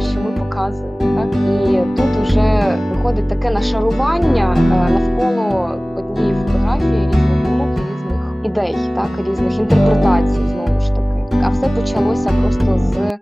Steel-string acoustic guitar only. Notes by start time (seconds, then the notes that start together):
0.04 G3 B3 D4 G4
1.00 G3 B3 D4 G4
1.32 G3 B3 D4 G4
1.65 G3 B3 D4 G4
1.97 F#3 B3 D4 A4
2.29 B3 D4 A4
2.61 F#3 B3 D4 A4
3.57 B3 D4 A4
3.90 F#3 B3 D4 A4
4.23 G3 B3 E4 F#4
4.55 E2 B2 G3 B3 E4 F#4
4.87 G3 B3 E4 F#4
5.19 G3 B3 E4 F#4
6.16 G3 B3 E4 F#4
6.48 G3 B3 E4 F#4
6.80 G3 B3 E4 F#4
7.12 D3 F#3 A3 B3 F#4
7.45 A3 B3 F#4
7.76 F#3 A3 B3 F#4
8.73 A3 B3 F#4
9.04 F#3 A3 B3 F#4
9.37 A3 B3 F#4
9.70 G2 D3 G3 B3 D4 G4
10.02 G3 B3 D4 G4
10.34 G3 B3 D4 G4
11.31 G3 B3 D4 G4
11.63 G3 B3 D4 G4
11.96 G3 B3 D4 G4
12.28 F#3 B3 D4 A4
12.60 B3 D4 A4
12.92 F#3 B3 D4 A4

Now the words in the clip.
що ми показуємо, так. І тут уже виходить таке нашарування е, навколо однієї фотографії різних думок і різних ідей, так різних інтерпретацій, знову ж таки. А все почалося просто з